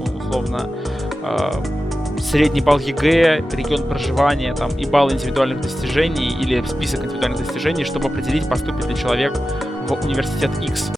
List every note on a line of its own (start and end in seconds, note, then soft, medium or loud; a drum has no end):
0.05 0.64 G#1 medium
0.05 4.26 C3 medium
0.05 2.16 G#3 medium
0.05 0.19 D#4 medium
0.05 4.26 F#4 medium
0.05 kick loud
0.05 open hi-hat medium
0.05 shaker soft
0.20 tabla na medium
0.20 tabla ge medium
0.32 0.46 A#4 medium
0.32 open hi-hat soft
0.32 shaker medium
0.46 kick loud
0.46 open hi-hat soft
0.46 shaker soft
0.59 0.84 G#4 medium
0.59 open hi-hat medium
0.59 shaker soft
0.73 tabla tin medium
0.85 0.94 C2 medium
0.85 0.99 A#4 medium
0.85 tabla tin medium
0.85 shaker medium
0.99 1.07 G#1 loud
0.99 open hi-hat soft
0.99 shaker soft
1.11 1.37 D#4 medium
1.11 snare medium
1.11 open hi-hat soft
1.11 shaker soft
1.38 1.51 A#4 medium
1.38 tabla ge medium
1.38 shaker medium
1.52 2.10 G#1 medium
1.52 open hi-hat soft
1.52 shaker soft
1.65 1.90 D#4 medium
1.65 open hi-hat soft
1.65 shaker soft
1.91 2.16 D#4 medium
1.91 tabla na medium
1.91 shaker medium
2.05 open hi-hat soft
2.05 tabla tin medium
2.05 tabla ge medium
2.05 shaker soft
2.17 2.76 G#1 medium
2.17 4.28 A#3 medium
2.17 2.31 D#4 medium
2.17 kick loud
2.17 open hi-hat medium
2.17 shaker soft
2.33 tabla na medium
2.33 tabla ge medium
2.44 2.58 A#4 medium
2.44 open hi-hat soft
2.44 shaker medium
2.58 kick loud
2.58 open hi-hat soft
2.58 shaker soft
2.71 2.96 G#4 medium
2.71 open hi-hat soft
2.71 shaker soft
2.85 tabla tin soft
2.97 3.06 C2 medium
2.97 3.11 A#4 medium
2.97 open hi-hat soft
2.97 tabla na medium
2.97 tabla tin medium
2.97 shaker medium
3.11 3.19 G#1 medium
3.11 open hi-hat soft
3.11 shaker soft
3.23 3.36 D#4 medium
3.23 snare medium
3.23 open hi-hat soft
3.23 shaker soft
3.38 tabla ge medium
3.50 3.96 D#1 medium
3.50 3.58 A#3 medium
3.50 shaker medium
3.64 3.76 A#4 loud
3.64 open hi-hat soft
3.64 shaker soft
3.77 3.91 A#4 medium
3.77 open hi-hat medium
3.77 shaker soft
3.91 tabla ge medium
4.04 4.21 D#2 medium
4.04 4.16 G#4 medium
4.04 shaker medium
4.17 4.25 D#5 medium
4.17 open hi-hat soft
4.17 shaker soft
4.30 4.89 D#1 medium
4.30 8.51 C#3 medium
4.30 8.51 F#3 medium
4.30 4.44 D#4 medium
4.30 6.41 D#4 medium
4.30 10.96 F#5 medium
4.30 kick loud
4.30 open hi-hat medium
4.30 shaker soft
4.44 tabla na medium
4.44 tabla ge medium
4.56 4.70 A#4 medium
4.56 open hi-hat soft
4.56 shaker medium
4.70 kick loud
4.70 open hi-hat soft
4.70 shaker soft
4.83 5.09 G#4 medium
4.83 open hi-hat medium
4.83 shaker soft
4.98 tabla tin medium
5.10 5.19 G#1 medium
5.10 5.23 A#4 medium
5.10 tabla tin medium
5.10 shaker medium
5.23 5.32 D#1 loud
5.23 open hi-hat soft
5.23 shaker soft
5.36 5.62 D#4 medium
5.36 snare medium
5.36 open hi-hat soft
5.36 shaker soft
5.63 5.76 A#4 medium
5.63 tabla ge medium
5.63 shaker medium
5.77 6.35 D#1 medium
5.77 open hi-hat soft
5.77 shaker soft
5.89 6.14 D#4 medium
5.89 open hi-hat soft
5.89 shaker soft
6.15 6.41 D#4 medium
6.15 tabla na soft
6.15 shaker medium
6.30 open hi-hat soft
6.30 tabla tin soft
6.30 tabla ge medium
6.30 shaker soft
6.43 7.01 D#1 medium
6.43 8.54 C#4 medium
6.43 6.56 D#4 medium
6.43 kick loud
6.43 open hi-hat medium
6.43 shaker soft
6.57 tabla na medium
6.57 tabla ge medium
6.69 6.83 A#4 medium
6.69 open hi-hat medium
6.69 shaker medium
6.83 kick loud
6.83 open hi-hat soft
6.83 shaker soft
6.96 7.21 G#4 medium
6.96 open hi-hat medium
6.96 shaker soft
7.09 tabla tin medium
7.22 7.31 G#1 medium
7.22 7.36 A#4 medium
7.22 tabla na medium
7.22 tabla tin medium
7.22 shaker medium
7.36 7.44 D#1 medium
7.36 open hi-hat soft
7.36 shaker soft
7.49 7.74 D#4 medium
7.49 snare medium
7.49 open hi-hat soft
7.49 shaker soft
7.64 tabla ge medium
7.75 7.89 A#4 medium
7.75 shaker medium
7.90 open hi-hat soft
7.90 shaker soft
8.02 8.27 D#4 loud
8.02 open hi-hat medium
8.02 shaker soft
8.16 tabla ge medium
8.28 8.45 G#1 medium
8.28 8.54 D#4 medium
8.28 shaker medium
8.43 open hi-hat soft
8.43 shaker soft
8.55 9.13 G#1 medium
8.55 10.96 C3 medium
8.55 10.96 G#3 medium
8.55 8.68 D#4 medium
8.55 10.96 F#4 medium
8.55 kick loud
8.55 open hi-hat medium
8.55 shaker soft
8.69 tabla na medium
8.69 tabla ge medium
8.82 8.95 A#4 medium
8.82 open hi-hat medium
8.82 shaker medium
8.95 kick loud
8.95 open hi-hat soft
8.95 shaker soft
9.08 9.34 G#4 medium
9.08 open hi-hat medium
9.08 shaker soft
9.23 tabla tin medium
9.34 9.43 C2 medium
9.34 9.48 A#4 medium
9.34 tabla tin medium
9.34 shaker medium
9.48 9.56 G#1 medium
9.48 open hi-hat soft
9.48 shaker soft
9.61 9.87 D#4 medium
9.61 snare medium
9.61 open hi-hat soft
9.61 shaker soft
9.88 10.01 A#4 medium
9.88 tabla ge medium
9.88 shaker medium
10.01 10.59 G#1 loud
10.01 open hi-hat soft
10.01 shaker soft
10.14 10.40 D#4 loud
10.14 open hi-hat medium
10.14 shaker soft
10.41 10.67 D#4 medium
10.41 tabla na medium
10.41 shaker medium
10.54 open hi-hat soft
10.54 tabla tin medium
10.54 tabla ge medium
10.54 shaker soft
10.67 10.96 G#1 medium
10.67 10.81 D#4 medium
10.67 kick loud
10.67 open hi-hat medium
10.67 shaker soft
10.81 tabla na medium
10.81 tabla ge medium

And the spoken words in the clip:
условно э, средний балл ЕГЭ, регион проживания там, и балл индивидуальных достижений или список индивидуальных достижений, чтобы определить, поступит ли человек в университет X.